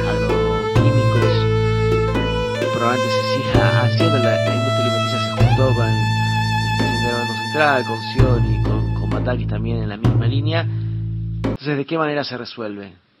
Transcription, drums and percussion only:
0.75 darbuka dum medium
0.75 frame drum medium
2.15 darbuka tek medium
2.15 frame drum medium
3.54 darbuka dum medium
3.54 frame drum medium
4.00 darbuka tek medium
4.00 frame drum medium
4.46 darbuka tek medium
4.46 frame drum medium
4.94 darbuka ka soft
5.40 frame drum medium
5.40 darbuka dum loud
6.34 darbuka ka soft
6.79 darbuka tek medium
6.79 frame drum medium
7.26 darbuka ka soft
7.73 darbuka ka soft
7.96 darbuka ka soft
8.19 darbuka dum medium
8.19 frame drum medium
8.65 darbuka tek medium
8.65 frame drum medium
9.11 darbuka tek medium
9.11 frame drum medium
9.59 darbuka ka soft
10.04 frame drum medium
10.04 darbuka dum medium
11.44 darbuka tek medium
11.44 frame drum medium

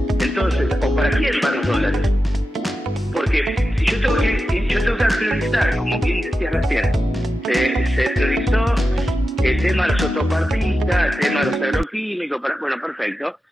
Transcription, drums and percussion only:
0.10 kick medium
0.10 closed hi-hat medium
0.20 snare loud
0.20 clap loud
0.20 closed hi-hat medium
0.51 closed hi-hat medium
0.71 kick medium
0.71 closed hi-hat medium
0.82 closed hi-hat medium
1.12 kick medium
1.12 closed hi-hat medium
1.33 closed hi-hat medium
1.43 snare loud
1.43 clap medium
1.43 closed hi-hat medium
1.63 snare medium
1.74 closed hi-hat medium
1.94 closed hi-hat medium
2.04 kick loud
2.04 closed hi-hat medium
2.25 snare medium
2.35 closed hi-hat medium
2.55 closed hi-hat medium
2.65 snare loud
2.65 clap loud
2.65 closed hi-hat medium
2.96 open hi-hat medium
3.17 closed hi-hat medium
3.26 kick loud
3.26 closed hi-hat medium
3.57 kick medium
3.57 closed hi-hat medium
3.78 kick medium
3.78 closed hi-hat soft
3.88 snare loud
3.88 clap medium
3.88 closed hi-hat medium
4.08 snare medium
4.18 kick medium
4.18 closed hi-hat medium
4.39 closed hi-hat medium
4.49 kick loud
4.49 closed hi-hat medium
4.70 snare medium
4.80 closed hi-hat medium
5.00 kick medium
5.00 closed hi-hat medium
5.10 snare loud
5.10 clap loud
5.10 closed hi-hat medium
5.41 open hi-hat medium
5.61 kick medium
5.61 closed hi-hat medium
5.72 closed hi-hat medium
6.02 kick medium
6.02 closed hi-hat medium
6.23 closed hi-hat medium
6.33 kick medium
6.33 closed hi-hat medium
6.53 kick medium
6.63 kick medium
6.63 open hi-hat medium
6.84 kick medium
6.84 closed hi-hat medium
6.94 kick loud
6.94 closed hi-hat medium
7.14 snare medium
7.25 closed hi-hat medium
7.45 closed hi-hat medium
7.55 snare loud
7.55 clap loud
7.55 closed hi-hat medium
7.86 open hi-hat medium
8.06 closed hi-hat medium
8.16 kick medium
8.16 closed hi-hat soft
8.47 kick medium
8.47 closed hi-hat medium
8.67 kick loud
8.67 closed hi-hat medium
8.77 snare loud
8.77 clap medium
8.77 closed hi-hat medium
8.98 snare medium
9.08 kick medium
9.08 closed hi-hat medium
9.28 closed hi-hat medium
9.38 kick loud
9.38 closed hi-hat medium
9.59 snare medium
9.69 closed hi-hat medium
9.89 kick medium
9.89 closed hi-hat medium
9.99 snare loud
9.99 clap loud
9.99 closed hi-hat medium
10.30 open hi-hat medium
10.51 kick medium
10.51 closed hi-hat medium
10.61 closed hi-hat medium
10.92 kick loud
10.92 closed hi-hat medium
11.12 closed hi-hat medium
11.22 snare loud
11.22 clap medium
11.22 closed hi-hat medium
11.43 snare medium
11.53 closed hi-hat medium
11.73 closed hi-hat medium

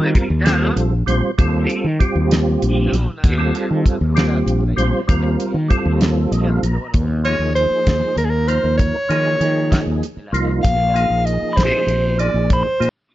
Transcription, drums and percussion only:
0.15 kick medium
0.15 closed hi-hat medium
0.46 snare medium
0.46 closed hi-hat medium
0.77 closed hi-hat medium
1.08 closed hi-hat medium
1.39 kick loud
1.39 closed hi-hat medium
1.69 closed hi-hat medium
2.00 kick medium
2.00 closed hi-hat medium
2.31 snare loud
2.31 closed hi-hat medium
2.62 closed hi-hat medium
2.93 closed hi-hat medium
3.24 kick loud
3.24 closed hi-hat medium
3.55 closed hi-hat medium
3.86 kick medium
3.86 closed hi-hat medium
4.17 snare loud
4.17 closed hi-hat medium
4.48 closed hi-hat medium
4.78 closed hi-hat medium
5.09 kick loud
5.09 closed hi-hat medium
5.40 closed hi-hat medium
5.70 kick medium
5.70 closed hi-hat medium
6.01 snare loud
6.01 closed hi-hat medium
6.32 closed hi-hat medium
6.63 closed hi-hat medium
6.94 kick medium
6.94 closed hi-hat medium
7.25 closed hi-hat soft
7.56 closed hi-hat medium
7.87 kick medium
7.87 snare medium
7.87 closed hi-hat medium
8.17 closed hi-hat medium
8.48 closed hi-hat medium
8.79 kick medium
8.79 closed hi-hat medium
9.10 closed hi-hat medium
9.41 closed hi-hat medium
9.72 kick medium
9.72 snare loud
9.72 closed hi-hat medium
10.03 closed hi-hat medium
10.34 closed hi-hat medium
10.65 kick loud
10.65 closed hi-hat medium
10.96 closed hi-hat medium
11.27 closed hi-hat soft
11.57 kick medium
11.57 snare loud
11.57 closed hi-hat medium
11.88 closed hi-hat soft
12.19 closed hi-hat medium
12.50 kick loud
12.50 closed hi-hat medium
12.82 closed hi-hat medium

